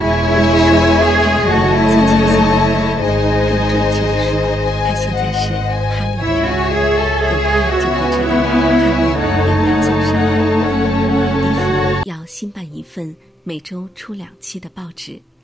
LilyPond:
<<
  \new Staff \with { instrumentName = "Violin section" } { \time 6/8 \key cis \minor \tempo 4. = 40 gis''4. a''4. | gis''4. gis''8 fis''8 gis''8 | e''16 gis''16 e''16 gis''16 e''16 gis''16 e''16 gis''16 e''16 gis''16 e''16 gis''16 | fis''16 a''16 fis''16 a''16 fis''16 a''16 fis''16 a''16 fis''16 a''16 fis''16 a''16 | }
  \new Staff \with { instrumentName = "Violin section" } { \time 6/8 \key cis \minor <cis'' e''>4. <cis'' dis''>4. | <bis' dis''>2~ <bis' dis''>8. r16 | <cis'' e''>16 <cis'' e''>16 <cis'' e''>16 <cis'' e''>16 <cis'' e''>16 <cis'' e''>16 <cis'' e''>16 <cis'' e''>16 <cis'' e''>16 <cis'' e''>16 <cis'' e''>16 <cis'' e''>16 | <a' cis''>16 <a' cis''>16 <a' cis''>16 <a' cis''>16 <a' cis''>16 <a' cis''>16 <a' cis''>16 <a' cis''>16 <a' cis''>16 <a' cis''>16 <a' cis''>16 <a' cis''>16 | }
  \new Staff \with { instrumentName = "Cello section" } { \time 6/8 \key cis \minor e'4 gis'8 fis'16 e'16 cis'16 dis'16 e'8 | dis'4. r4. | e'16 fis'16 gis'16 a'16 gis'8 fis'8 e'4 | dis'4. cis'4 fis'8 | }
  \new Staff \with { instrumentName = "Viola section" } { \time 6/8 \key cis \minor gis4. a4. | gis2~ gis16 r8. | r4. b4. | a2. | }
  \new Staff \with { instrumentName = "Double bass section" } { \clef bass \time 6/8 \key cis \minor e,,4. fis,,4. | gis,,2. | cis,4. cis,4. | fis,,4. fis,,4. | }
>>